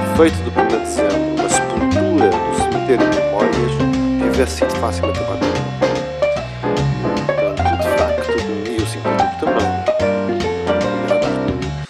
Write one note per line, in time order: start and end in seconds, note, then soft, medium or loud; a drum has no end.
0.00 0.28 G2 medium
0.00 0.13 F3 medium
0.00 0.13 A3 medium
0.00 0.13 C4 medium
0.00 0.13 D#4 medium
0.00 0.13 A4 medium
0.15 kick medium
0.15 ride medium
0.28 0.68 F2 medium
0.28 kick soft
0.28 ride medium
0.56 0.68 F3 medium
0.56 0.68 A3 medium
0.56 0.68 C4 medium
0.56 0.68 D#4 medium
0.56 0.68 G4 medium
0.56 0.70 G4 medium
0.56 0.70 G5 medium
0.69 1.09 D#2 medium
0.69 0.97 F4 medium
0.69 kick soft
0.69 hi-hat pedal medium
0.69 ride medium
0.73 0.98 F5 medium
0.95 1.08 F3 medium
0.95 1.08 A3 medium
0.95 1.08 C4 medium
0.95 1.10 D4 medium
0.95 1.08 D#4 medium
0.95 1.09 G4 medium
0.95 1.10 D5 medium
0.95 ride soft
1.09 1.49 D2 medium
1.09 1.38 D#4 medium
1.09 1.38 D#5 medium
1.09 kick soft
1.09 hi-hat pedal medium
1.09 ride medium
1.37 1.51 F4 medium
1.37 1.51 F5 medium
1.37 snare soft
1.37 ride soft
1.50 1.75 C2 medium
1.50 1.74 F3 medium
1.50 1.75 A3 medium
1.50 1.75 C4 medium
1.50 1.75 D#4 medium
1.50 1.75 G4 medium
1.50 kick soft
1.50 snare soft
1.50 ride medium
1.54 1.79 G4 medium
1.54 1.78 G5 loud
1.77 1.92 C5 medium
1.77 muted upright bass stroke soft
1.77 kick medium
1.81 1.92 C4 medium
1.90 2.30 G2 medium
1.90 kick soft
1.90 hi-hat pedal medium
1.90 ride medium
1.95 2.20 D#4 medium
1.95 2.19 D#5 medium
2.18 2.33 G4 medium
2.18 2.33 G5 loud
2.18 ride soft
2.31 2.44 D#2 medium
2.31 2.56 F3 medium
2.31 2.56 A3 medium
2.31 2.56 C4 medium
2.31 2.56 D#4 medium
2.31 2.56 G4 medium
2.31 2.59 A4 medium
2.31 2.59 A5 medium
2.31 kick soft
2.31 hi-hat pedal medium
2.31 ride medium
2.44 2.57 C2 medium
2.58 2.71 A1 medium
2.58 2.73 G4 medium
2.58 2.72 G5 medium
2.58 kick medium
2.58 ride soft
2.72 3.11 C2 medium
2.72 3.00 F4 medium
2.72 3.00 F5 medium
2.72 kick soft
2.72 ride medium
2.97 3.10 F3 medium
2.97 3.10 A3 medium
2.97 3.11 C4 medium
2.97 3.11 D#4 medium
2.97 3.13 D#4 medium
2.97 3.11 G4 medium
2.97 3.13 D#5 medium
2.97 snare soft
3.12 3.37 D2 medium
3.12 kick soft
3.12 hi-hat pedal medium
3.12 ride medium
3.16 3.41 D4 medium
3.16 3.41 D5 medium
3.38 3.51 F3 medium
3.38 3.51 A3 medium
3.38 3.53 A#3 medium
3.38 3.51 C4 medium
3.38 3.51 D#4 medium
3.38 3.51 G4 medium
3.38 3.53 A#4 medium
3.38 muted upright bass stroke soft
3.38 ride soft
3.52 3.92 C#2 medium
3.52 3.80 A4 medium
3.52 kick soft
3.52 snare soft
3.52 hi-hat pedal medium
3.52 ride medium
3.56 3.80 A3 medium
3.80 4.30 C4 medium
3.80 4.30 C5 medium
3.80 kick medium
3.80 ride soft
3.93 4.32 C2 medium
3.93 kick soft
3.93 ride medium
4.21 4.33 G3 medium
4.21 4.33 A#3 medium
4.21 4.33 C4 medium
4.21 4.33 D#4 medium
4.21 4.33 A#4 medium
4.33 4.73 D#2 medium
4.33 kick soft
4.33 hi-hat pedal medium
4.33 ride medium
4.61 4.73 F3 medium
4.61 4.73 A3 medium
4.61 4.73 C4 medium
4.61 4.73 D#4 medium
4.61 4.73 G4 medium
4.61 4.99 C5 medium
4.74 5.13 F2 medium
4.74 kick soft
4.74 ride medium
5.03 5.17 C#5 medium
5.14 5.27 A#1 medium
5.14 5.83 D5 loud
5.14 kick soft
5.14 ride medium
5.27 5.41 G#1 medium
5.41 5.54 F1 medium
5.41 5.53 F3 medium
5.41 5.54 A#3 medium
5.41 5.54 C4 medium
5.41 5.54 D4 medium
5.41 5.54 G#4 medium
5.41 snare medium
5.55 5.94 C2 medium
5.55 kick soft
5.55 hi-hat pedal medium
5.55 ride medium
5.81 5.94 F3 medium
5.81 5.94 A#3 medium
5.81 5.94 C4 medium
5.81 5.94 D4 medium
5.81 5.94 G#4 medium
5.81 6.20 C5 medium
5.81 snare medium
5.81 ride soft
5.95 6.34 D2 medium
5.95 kick soft
5.95 hi-hat pedal medium
5.95 ride medium
6.22 6.35 D5 medium
6.22 ride soft
6.36 6.75 B1 medium
6.36 7.00 E5 medium
6.36 kick soft
6.36 ride medium
6.63 6.75 F3 medium
6.63 6.75 G#3 medium
6.63 6.75 B3 medium
6.63 6.75 D4 medium
6.63 6.76 G#4 medium
6.76 6.90 C#2 loud
6.76 kick soft
6.76 hi-hat pedal medium
6.76 ride medium
6.90 7.04 B1 medium
7.03 7.16 G#1 medium
7.03 7.16 F3 medium
7.03 7.16 G#3 medium
7.03 7.16 B3 medium
7.03 7.16 D4 medium
7.03 7.16 E4 medium
7.16 7.56 D2 medium
7.16 kick soft
7.16 ride medium
7.29 7.37 C#5 medium
7.38 7.49 D5 medium
7.49 7.56 E5 medium
7.57 7.96 F2 medium
7.57 7.65 F5 medium
7.57 kick soft
7.57 ride medium
7.65 7.70 G5 loud
7.73 7.85 F5 medium
7.79 7.88 D#5 loud
7.84 7.96 F3 medium
7.84 7.97 A3 medium
7.84 7.97 C4 medium
7.84 7.97 D#4 medium
7.84 7.97 G4 medium
7.91 7.98 D5 medium
7.97 8.37 D#2 loud
7.97 8.09 D#5 loud
7.97 kick soft
7.97 hi-hat pedal medium
7.97 ride medium
8.09 8.17 D5 medium
8.18 8.28 C5 loud
8.24 ride soft
8.29 8.40 A#4 medium
8.37 8.63 G2 medium
8.37 8.79 A4 medium
8.37 kick soft
8.37 hi-hat pedal medium
8.37 ride medium
8.65 muted upright bass stroke soft
8.65 ride soft
8.78 9.17 A2 medium
8.78 kick soft
8.78 ride medium
9.04 9.17 G3 medium
9.04 9.17 A3 medium
9.04 9.17 C4 medium
9.04 9.17 D#4 medium
9.04 9.18 A4 medium
9.18 9.44 F2 medium
9.18 9.46 G5 medium
9.18 kick soft
9.18 ride medium
9.45 9.58 F#3 medium
9.45 9.58 A3 medium
9.45 9.58 C4 medium
9.45 9.58 D4 medium
9.45 9.58 C5 medium
9.45 9.62 F5 medium
9.45 muted upright bass stroke soft
9.59 9.84 F#2 medium
9.59 9.87 F#5 medium
9.59 kick soft
9.59 hi-hat pedal medium
9.59 ride medium
9.86 10.00 D#5 medium
9.86 muted upright bass stroke soft
9.86 ride soft
9.99 10.39 G2 medium
9.99 10.24 G3 medium
9.99 10.24 A#3 medium
9.99 10.24 D4 medium
9.99 10.24 F4 medium
9.99 10.24 A#4 medium
9.99 10.27 D5 medium
9.99 kick soft
9.99 ride medium
10.29 10.41 F4 medium
10.40 10.79 F2 medium
10.40 kick soft
10.40 hi-hat pedal medium
10.40 ride medium
10.44 10.68 A4 medium
10.66 11.18 G3 medium
10.66 11.18 A#3 medium
10.66 11.18 D4 medium
10.66 11.18 F4 medium
10.66 11.18 A#4 medium
10.66 10.81 D5 loud
10.66 ride soft
10.81 11.20 A#1 medium
10.81 11.09 C5 medium
10.81 kick soft
10.81 hi-hat pedal medium
10.81 ride medium
11.08 11.22 D5 medium
11.08 ride soft
11.20 11.60 C2 medium
11.20 11.45 G3 medium
11.20 11.45 C4 medium
11.20 11.45 D4 medium
11.20 11.45 E4 medium
11.20 11.46 A#4 medium
11.20 kick soft
11.20 snare soft
11.20 ride medium
11.25 11.85 E5 medium
11.48 kick medium
11.62 11.85 D2 loud
11.62 kick soft
11.62 ride medium